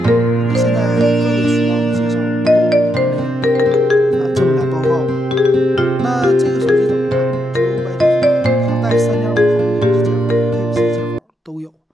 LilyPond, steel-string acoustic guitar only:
\new Staff \with { instrumentName = "Steel-string acoustic guitar" } { \time 3/4 \key bes \mixolydian \tempo 4 = 64 bes,8 d'8 bes8 d'8 bes8 f'8 | c16 c'16 g'16 c'8 c'16 c16 c'16 g'16 c'16 g'16 c'16 | c16 c'16 f'16 c'16 f'16 c'16 c16 c'16 f'16 c'16 f'16 c'16 | bes,16 d'16 f'16 d'16 f'16 d'16 bes,16 d'16 f'16 d'16 f'16 d'16 | }